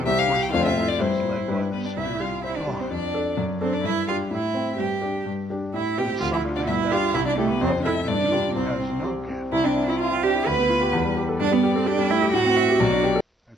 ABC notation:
X:1
M:2/4
L:1/16
Q:1/4=128
K:C
V:1 name="Violin"
e f2 g f e2 d | c4 z2 B d | e2 f2 e d2 c | d4 z2 c d |
e2 f2 e4 | g4 z4 | e2 g2 f e2 d | e2 f2 e d A B |
c2 e2 d4 | c4 z4 | E D2 E F2 G2 | B6 z2 |
d4 g4 | ^f2 e2 d4 |]
V:2 name="Cello"
G4 F4 | E6 B, D | E2 F2 E D2 C | D4 z2 C D |
E2 F2 E4 | G4 z4 | E2 G2 F E2 D | E2 F2 E D A, B, |
C2 E2 D4 | C4 z4 | E D2 E F2 G2 | B6 z2 |
D B,2 C D2 E2 | ^F6 z2 |]
V:3 name="Grand piano"
[C,,G,Gc]4 [F,,A,Fc]4 | [G,,G,Ec]4 [G,,G,DB]4 | C,,2 G,2 c2 G,2 | F,,2 [DA]2 ^F,,2 [DA]2 |
G,,2 [DG]2 A,,2 [Cc]2 | G,,2 [DG]2 G,,2 [DG]2 | A,,2 [CG]2 D,,2 [DF]2 | G,,2 [DG]2 C,,2 [EG]2 |
F,,2 [EA]2 G,,2 [FG]2 | C,,2 C2 G2 C2 | C,, C E F E C D E | D,, B, F G E,, G, G A |
G,, G, G A G G, A, G | A,, C ^F G B,,, D G A |]